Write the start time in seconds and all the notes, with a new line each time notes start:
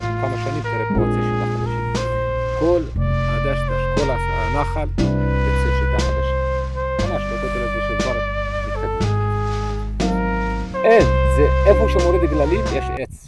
Already playing: A1 A#3 C4 D4 F4 G4 A#4 C5
0.64 A#4
0.90 G#3 C4
0.94 A#1 D4 F4, brush sweep
0.99 G#4 A#4
1.57 G#4
1.66 A#4
1.95 C5, brush sweep, snare, hi-hat pedal
2.96 F1 D5, brush sweep
3.69 C5
3.97 A#4, brush sweep, snare, hi-hat pedal
4.98 C2 G3 C4 D4 E4 D5, brush sweep, snare
5.05 B4
5.98 C5, brush sweep, snare, hi-hat pedal
6.76 C5
6.99 G1, brush sweep, snare
7.06 D5
8.00 brush sweep, snare, hi-hat pedal
8.76 A4
9.00 G#1 G#4, brush sweep, snare
10.00 F#3 C4 D#4 A#4 F5, brush sweep, snare, hi-hat pedal
10.06 A#4
10.70 muted upright bass stroke
10.74 C5
10.99 C2, brush sweep, snare
11.69 D4 F#4 C5
11.99 brush sweep, snare, hi-hat pedal
12.23 D5
12.33 C5
12.44 A#4
12.55 C5
12.65 snare
12.70 F#4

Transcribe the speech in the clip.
כמה שנים, תראה פה עצי שיטה חדשים. כל הדשדש, כל הנחל, עצי שיטה חדשים. ממש בגודל הזה שכבר מתקדמים. אין, זה איפה שמוריד גללים, יש עץ